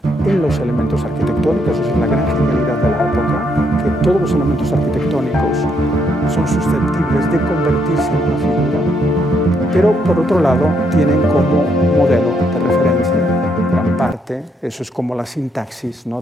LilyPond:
<<
  \new Staff \with { instrumentName = "Grand piano" } { \time 4/4 \key d \minor \tempo 4 = 102 r2 f'4. e''8~ | e''4 <f' f''>2. | r4 g''2. | r4. f''2~ f''8~ |
f''8 r2 r8 <d' d''>4~ | <d' d''>4. c''2~ c''8 | }
  \new Staff \with { instrumentName = "Analog synth pad" } { \time 4/4 \key d \minor <a d' f' d''>1~ | <a d' f' d''>1 | <a d' f' a'>1~ | <a d' f' a'>1 |
<a c' f' c''>1~ | <a c' f' c''>1 | }
  \new Staff \with { instrumentName = "Synth arpeggio sound" } { \clef bass \time 4/4 \key d \minor d16 d'16 r16 d16 r16 d'16 d16 r16 d16 f16 a16 d16 r16 f16 d16 d'16 | d16 d'16 r16 d16 r16 d'16 d16 r16 d16 f16 a16 d16 r16 f16 d16 d'16 | d16 a16 f16 r16 d16 r16 d'16 d16 a16 f16 d16 a16 f16 d16 f16 f16 | d16 a16 f16 r16 d16 r16 d'16 d16 a16 f16 d16 a16 f16 d16 f16 f16 |
f16 c'16 a16 r16 f16 r16 f'16 f16 c'16 a16 f16 c'16 a16 f16 a16 a16 | f16 c'16 a16 r16 f16 r16 f'16 f16 c'16 a16 f16 c'16 a16 f16 a16 a16 | }
  \new Staff \with { instrumentName = "Cello section" } { \clef bass \time 4/4 \key d \minor d,16 d,16 r16 d,16 r16 d,16 d,16 r16 d,16 d,16 d,16 d,16 r16 d,16 d,16 d,16 | d,16 d,16 r16 d,16 r16 d,16 d,16 r16 d,16 d,16 d,16 d,16 r16 d,16 d,16 d,16 | d,16 d,16 d,16 r16 d,16 r16 d,16 d,16 d,16 d,16 d,16 d,16 d,16 d,16 d,16 d,16 | d,16 d,16 d,16 r16 d,16 r16 d,16 d,16 d,16 d,16 d,16 d,16 d,16 d,16 d,16 d,16 |
f,16 f,16 f,16 r16 f,16 r16 f,16 f,16 f,16 f,16 f,16 f,16 f,16 f,16 f,16 f,16 | f,16 f,16 f,16 r16 f,16 r16 f,16 f,16 f,16 f,16 f,16 f,16 f,16 f,16 f,16 f,16 | }
>>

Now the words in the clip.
en los elementos arquitectónicos, esa es la gran genialidad de la época, que todos los elementos arquitectónicos son susceptibles de convertirse en una figura, pero por otro lado tienen como modelo de referencia gran parte, eso es como la sintaxis ¿no?